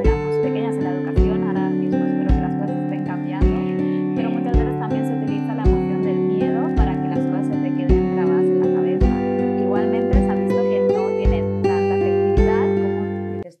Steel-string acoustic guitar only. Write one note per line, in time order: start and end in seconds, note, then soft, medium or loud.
0.04 2.28 D3 medium
0.04 3.04 A4 medium
0.43 1.92 C4 soft
0.81 1.16 D4 soft
1.16 3.40 F#3 medium
1.16 1.56 D4 soft
1.56 3.05 D4 soft
1.92 2.66 C4 soft
2.29 4.49 D3 medium
2.68 4.15 C4 soft
3.06 3.78 D4 soft
3.41 4.49 F#3 medium
3.41 5.64 F#4 medium
3.79 4.93 D4 soft
4.16 4.49 C4 soft
4.54 6.75 D3 medium
4.90 6.39 C4 medium
5.27 6.03 D4 medium
5.64 7.88 F#3 medium
5.64 7.89 F#4 medium
6.03 7.52 D4 medium
6.41 7.14 C4 medium
6.76 8.96 D3 medium
7.15 8.62 C4 medium
7.53 8.26 D4 medium
7.89 8.97 F#3 medium
7.89 9.01 F#4 medium
8.27 9.02 D4 medium
8.63 8.96 C4 soft
9.00 11.24 G2 medium
9.00 10.13 G3 soft
9.00 9.38 B3 soft
9.00 9.75 F4 soft
9.00 10.13 G4 soft
9.39 13.43 B3 soft
9.76 11.99 F4 soft
10.13 12.36 G3 medium
10.13 10.49 G4 soft
10.50 10.87 B4 loud
10.89 11.63 A4 loud
11.25 13.43 G2 medium
11.64 12.37 G4 medium
12.01 12.74 F4 soft
12.38 13.43 G3 medium
12.38 13.43 A4 loud
12.77 13.43 F4 soft